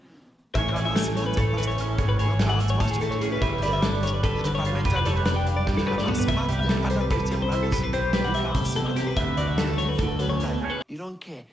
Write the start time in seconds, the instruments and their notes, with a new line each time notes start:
0.55 picked electric bass A1, clean electric guitar A2 A3 C#4 G#4 C#5 E5, kick, closed hi-hat
0.75 clean electric guitar G#4 D5, closed hi-hat
0.85 clean electric guitar E5
0.95 clean electric guitar A3 A4, snare, closed hi-hat
1.17 clean electric guitar C#5, closed hi-hat
1.26 clean electric guitar B4
1.37 picked electric bass A1, clean electric guitar A4 C#5, kick, closed hi-hat
1.57 clean electric guitar E3 B4, closed hi-hat
1.67 clean electric guitar C#5
1.78 clean electric guitar C#4, closed hi-hat
1.88 clean electric guitar A4
1.98 picked electric bass G#1, clean electric guitar A2 G#4 C#5, kick, closed hi-hat
2.09 clean electric guitar B4
2.19 clean electric guitar G#4 C#5, closed hi-hat
2.39 clean electric guitar A3 A4, snare, closed hi-hat
2.49 clean electric guitar F#5
2.60 clean electric guitar E5, closed hi-hat
2.70 clean electric guitar C#5
2.80 picked electric bass A2, clean electric guitar A4 C#5, kick, closed hi-hat
2.91 clean electric guitar G#4
3.01 clean electric guitar E3 A4, closed hi-hat
3.11 clean electric guitar C#5
3.21 clean electric guitar C#4 G#4, closed hi-hat
3.32 clean electric guitar B4
3.41 picked electric bass G1, clean electric guitar G3 B4 E5, kick, closed hi-hat
3.62 clean electric guitar B4 D5, closed hi-hat
3.73 clean electric guitar E5
3.82 clean electric guitar D4 A4, snare, closed hi-hat
4.03 clean electric guitar C#5, closed hi-hat
4.14 clean electric guitar B4
4.23 picked electric bass G1, clean electric guitar A4 B4, kick, closed hi-hat
4.44 clean electric guitar D3 B4, closed hi-hat
4.55 clean electric guitar C#5
4.65 clean electric guitar F4, closed hi-hat
4.75 clean electric guitar A4
4.85 picked electric bass F1, clean electric guitar G3 G4 B4, kick, closed hi-hat
4.96 clean electric guitar B4
5.05 clean electric guitar A4 C#5, closed hi-hat
5.16 clean electric guitar B4
5.25 clean electric guitar D4 B4, snare, closed hi-hat
5.36 clean electric guitar G5
5.47 clean electric guitar F5, closed hi-hat
5.57 clean electric guitar D5
5.67 picked electric bass G2, clean electric guitar G3 B4, kick, snare
5.77 clean electric guitar A4, snare
5.87 clean electric guitar A3 B4
5.98 clean electric guitar D5, snare
6.07 clean electric guitar B3 A4, floor tom
6.18 clean electric guitar B4, floor tom
6.27 picked electric bass C2, clean electric guitar C3 B4 E5, kick, closed hi-hat
6.49 clean electric guitar G4 D5, closed hi-hat
6.59 clean electric guitar E5
6.68 clean electric guitar G3 A4, snare, closed hi-hat
6.90 clean electric guitar C5, closed hi-hat
7.01 clean electric guitar B4
7.10 picked electric bass C2, clean electric guitar A4 B4, kick, snare, closed hi-hat
7.31 clean electric guitar C3 B4, closed hi-hat
7.42 clean electric guitar C5
7.52 clean electric guitar E4, closed hi-hat
7.63 clean electric guitar A4
7.72 picked electric bass B1, clean electric guitar G4 B4, kick, closed hi-hat
7.83 clean electric guitar B4
7.93 clean electric guitar G4 C5, closed hi-hat
8.13 clean electric guitar G3 B4, snare, closed hi-hat
8.24 clean electric guitar F#5
8.34 clean electric guitar E5, closed hi-hat
8.45 clean electric guitar C5
8.54 clean electric guitar A2 A4, picked electric bass C3, kick, closed hi-hat
8.65 clean electric guitar G4
8.75 clean electric guitar B2 A4, closed hi-hat
8.86 clean electric guitar C5
8.96 clean electric guitar C3 G4, closed hi-hat
9.07 clean electric guitar B4
9.16 picked electric bass D2, clean electric guitar D3 B4 E5, kick, closed hi-hat
9.37 clean electric guitar F#4 D5, closed hi-hat
9.47 clean electric guitar E5
9.58 clean electric guitar A3 A4, snare, closed hi-hat
9.78 clean electric guitar C#5, closed hi-hat
9.89 clean electric guitar B4
9.98 picked electric bass D2, clean electric guitar D3 A4, kick, closed hi-hat
10.19 clean electric guitar C#3 B4, closed hi-hat
10.30 clean electric guitar C#5
10.40 clean electric guitar B2, closed hi-hat
10.50 clean electric guitar A4
10.60 clean electric guitar A2 A3 C#4 G#4
10.64 clean electric guitar G#4 C#5
10.70 clean electric guitar B4